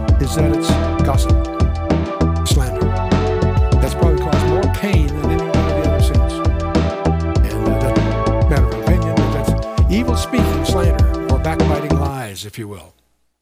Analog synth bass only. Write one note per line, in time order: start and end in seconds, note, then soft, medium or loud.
0.08 0.34 E1 loud
0.39 0.52 E1 medium
0.69 0.95 E1 medium
0.99 1.25 E1 medium
1.30 1.43 E1 medium
1.60 1.86 E1 loud
1.90 2.03 E2 medium
2.20 2.47 E2 loud
2.51 2.77 F#1 medium
2.81 3.07 F#1 medium
3.11 3.37 F#1 loud
3.42 3.68 F#1 medium
3.72 3.98 C#2 medium
4.02 4.28 C#2 medium
4.33 4.59 F#1 medium
4.63 4.76 F#1 medium
4.93 5.19 E1 loud
5.24 5.37 E1 medium
5.54 5.80 E1 medium
5.84 6.10 E1 medium
6.14 6.27 E1 medium
6.45 6.71 E1 loud
6.75 6.88 E2 loud
7.05 7.31 E2 medium
7.36 7.62 A1 medium
7.66 7.92 A1 medium
7.96 8.22 A1 loud
8.26 8.53 A1 medium
8.57 8.70 A1 medium
8.87 9.13 A2 medium
9.17 9.43 A1 medium
9.48 9.61 A1 medium
9.78 10.04 E1 loud
10.08 10.21 E1 medium
10.38 10.65 E1 medium
10.69 10.95 E1 medium
10.99 11.12 E1 medium
11.30 11.56 E1 loud
11.60 11.73 E2 loud
11.90 12.11 E2 medium